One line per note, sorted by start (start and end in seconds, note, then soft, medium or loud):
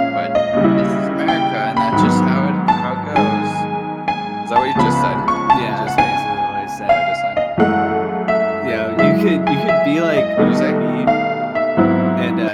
0.00 0.55 A#2 medium
0.00 0.57 F3 soft
0.00 0.59 G#3 soft
0.00 0.61 C#4 medium
0.00 0.38 F5 loud
0.35 1.24 D#5 medium
0.53 1.96 D#2 medium
0.53 1.98 C#3 medium
0.60 1.99 G3 medium
0.64 2.01 E4 medium
1.28 1.77 G5 loud
1.77 2.42 B5 loud
1.92 4.75 G#2 medium
1.92 3.13 D#3 medium
1.99 4.79 F#3 medium
1.99 4.79 B3 medium
2.68 2.79 A5 medium
3.15 4.78 D#3 soft
3.15 4.79 G#3 medium
3.15 4.06 G#5 loud
4.08 4.57 G#5 medium
4.56 4.79 A5 medium
4.75 7.56 C#2 medium
4.75 7.57 C#3 soft
4.75 7.58 F3 soft
4.79 7.59 B3 medium
4.79 5.28 B5 loud
5.28 5.48 C#6 loud
5.50 5.58 A5 medium
5.87 5.96 F#5 medium
5.98 6.92 G#5 loud
6.89 7.38 F5 medium
7.37 7.42 D#5 medium
7.57 10.37 F#2 medium
7.57 8.95 E3 soft
7.57 8.98 G#3 soft
7.57 10.37 A3 medium
7.57 8.25 F#5 medium
8.28 8.94 E5 medium
8.96 10.37 E3 medium
8.96 10.38 F#3 soft
8.96 10.38 G#3 medium
8.96 9.09 E5 medium
9.47 9.67 G#5 medium
9.68 10.12 E5 medium
10.17 11.11 D#5 medium
10.37 11.77 B2 medium
10.37 11.78 D#3 medium
10.37 11.77 G3 medium
10.37 11.77 A3 medium
10.37 11.76 B3 medium
11.07 11.52 F5 medium
11.55 12.43 E5 medium
11.77 12.48 G#2 medium
11.77 12.48 F#3 soft
11.77 12.48 B3 medium
11.77 12.48 C4 medium
11.77 12.48 E4 medium